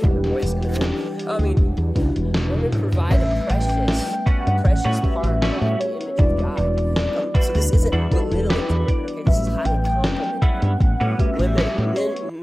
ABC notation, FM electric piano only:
X:1
M:4/4
L:1/16
Q:1/4=78
K:Amix
V:1 name="FM electric piano"
[G,DEBf]8- [G,DEBf]2 [G,DEFB] z4 z | [G,A,CBe]8- [G,A,CBe]2 [A,CFGB] z4 z | [G,DEFB]8- [G,DEFB]2 [G,DEFB] z4 z | [F,G,A,CB]8- [F,G,A,CB]2 [A,CFGB] z4 z |]